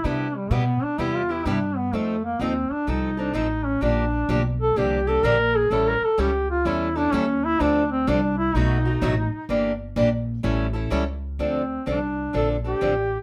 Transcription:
X:1
M:4/4
L:1/8
Q:"Swing" 1/4=127
K:Dm
V:1 name="Duduk"
D G, =B, D (3E F E D B, | A, B, C D _E D E ^C | D3 A G A B ^G | (3A B A G F E D ^C E |
D C D E ^D4 | z8 | C2 D2 A G3 |]
V:2 name="Steel-string acoustic guitar"
[C,G,=B,EG] z [C,G,B,EG] z [C,G,B,EG] [B,EG] [C,G,B,EG] z | [F,C_EA] z [F,CEA] z [F,CEA] [CEA] [F,CEA] z | [D,F,B,DG] z [D,F,B,DG] z [D,F,B,DG] [B,DG] [D,F,B,DG] z | [E,G,^CEA] z [E,G,CEA] z [E,G,CEA] [CEA] [E,G,CEA] z |
[D,F,CDA] z [D,F,CDA] z [=B,,^F,A,^D^F] [A,DF] [B,,F,A,DF] z | [E,B,DG] z [E,B,DG] z [E,G,^CEA] [CEA] [E,G,CEA] z | [D,F,CDA] z [D,F,CDA] z [D,F,CDA] [CDA] [D,F,CDA] z |]
V:3 name="Upright bass" clef=bass
C,2 =B,, z E,,2 G,,2 | F,,2 _E,, z C,,2 A,,,2 | B,,,2 =B,,,2 C,,2 _B,,,2 | A,,, z ^C,,2 E,,2 _E,,2 |
D,,2 C,,2 =B,,,2 A,,, z | G,,,2 B,,,2 A,,,2 ^C,,2 | D,,2 C,,2 B,,,2 A,,,2 |]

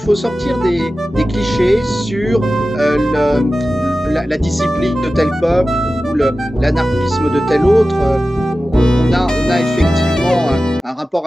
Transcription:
X:1
M:3/4
L:1/8
Q:1/4=167
K:Em
V:1 name="Violin"
z6 | z6 | z6 | z6 |
z6 | z6 | z6 | z6 |
B2 z ^d3 | e2 d B2 z |]
V:2 name="Bandoneon"
z B2 A B d | c B4 z | z c2 d c A | B ^d4 z |
z d2 c d f | z e2 d e g | z B2 A2 G- | G4- G z |
z6 | z6 |]
V:3 name="Bandoneon"
z6 | z6 | z6 | z6 |
z6 | z6 | z6 | z6 |
[B,^DA]2 [B,DA]2 [B,DA]2 | [DEG]2 [DEG]2 [DEG]2 |]
V:4 name="Grand piano" clef=bass
[E,,E,G,B,F]2 [B,,,B,,E,G,B,F]2 [E,,E,G,B,F]2 | [A,,,A,,C,G,A,E]2 [E,,,E,,C,G,A,E]2 [A,,,A,,C,G,A,E]2 | [A,,,A,,C,F,A,F]2 [A,,,A,,C,F,A,F]2 [A,,,A,,C,F,A,F]2 | [B,,,B,,^D,F,B,F]2 [F,,,F,,D,F,B,F]2 [B,,,B,,D,F,B,F]2 |
[E,,D,E,G,B,E]2 [B,,,B,,D,G,B,E]2 [E,,D,E,G,B,E]2 | [A,,,A,,C,A,B,E]2 [E,,,E,,C,A,B,E]2 [A,,,A,,C,A,B,E]2 | [B,,,B,,^D,F,B,F]2 [F,,,F,,D,F,B,F]2 [B,,,B,,D,F,B,F]2 | [E,,E,G,B,G]2 [B,,,B,,E,G,B,]2 [E,,E,G,B,G]2 |
[B,,,B,,^D,A,B,F]2 [F,,,F,,D,A,B,F]2 [B,,,B,,D,A,B,F]2 | [E,,D,E,G,B,E]2 [B,,,B,,D,G,B,E]2 [E,,D,E,G,B,E]2 |]
V:5 name="Upright bass" clef=bass
E,,2 B,,,2 E,,2 | A,,,2 E,,,2 A,,,2 | A,,,2 A,,,2 A,,,2 | B,,,2 F,,,2 B,,,2 |
E,,2 B,,,2 E,,2 | A,,,2 E,,,2 A,,,2 | B,,,2 F,,,2 B,,,2 | E,,2 B,,,2 E,,2 |
B,,,2 F,,,2 B,,,2 | E,,2 B,,,2 E,,2 |]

